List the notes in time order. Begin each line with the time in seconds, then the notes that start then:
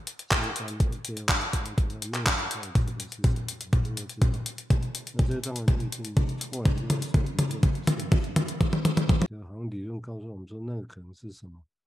0.07 closed hi-hat
0.19 closed hi-hat
0.31 kick, clap, closed hi-hat
0.44 closed hi-hat
0.56 closed hi-hat
0.68 closed hi-hat
0.80 kick, closed hi-hat
0.92 closed hi-hat
1.05 closed hi-hat
1.17 closed hi-hat
1.29 kick, clap, closed hi-hat
1.41 closed hi-hat
1.53 kick, closed hi-hat
1.66 closed hi-hat
1.78 kick, closed hi-hat
1.90 closed hi-hat
2.02 closed hi-hat
2.14 clap, closed hi-hat
2.27 kick, clap, closed hi-hat
2.39 closed hi-hat
2.51 closed hi-hat
2.63 closed hi-hat
2.75 kick, closed hi-hat, mid tom
2.88 closed hi-hat
3.00 closed hi-hat
3.12 closed hi-hat
3.24 kick, closed hi-hat, mid tom
3.36 closed hi-hat
3.48 closed hi-hat
3.61 closed hi-hat
3.73 kick, closed hi-hat, mid tom
3.85 closed hi-hat
3.97 closed hi-hat
4.09 closed hi-hat
4.22 kick, closed hi-hat, mid tom
4.34 closed hi-hat
4.46 closed hi-hat
4.58 closed hi-hat
4.70 kick, closed hi-hat, mid tom
4.83 closed hi-hat
4.95 closed hi-hat
5.07 closed hi-hat
5.19 kick, closed hi-hat, mid tom
5.31 closed hi-hat
5.44 closed hi-hat
5.56 closed hi-hat
5.68 kick, closed hi-hat, mid tom
5.80 closed hi-hat
5.92 closed hi-hat
6.05 closed hi-hat
6.17 kick, closed hi-hat, mid tom
6.29 closed hi-hat
6.41 closed hi-hat
6.53 closed hi-hat
6.65 kick, closed hi-hat, mid tom
6.78 closed hi-hat
6.90 closed hi-hat, mid tom
7.02 closed hi-hat
7.14 kick, closed hi-hat, mid tom
7.26 closed hi-hat
7.39 closed hi-hat, mid tom
7.51 closed hi-hat
7.63 kick, closed hi-hat, mid tom
7.75 closed hi-hat
7.87 closed hi-hat, mid tom
8.00 closed hi-hat
8.12 kick, closed hi-hat, mid tom
8.24 closed hi-hat
8.36 closed hi-hat, mid tom
8.48 closed hi-hat
8.61 kick, closed hi-hat, mid tom
8.73 closed hi-hat, mid tom
8.85 closed hi-hat, mid tom
8.97 closed hi-hat, mid tom
9.09 kick, closed hi-hat, mid tom
9.22 closed hi-hat, mid tom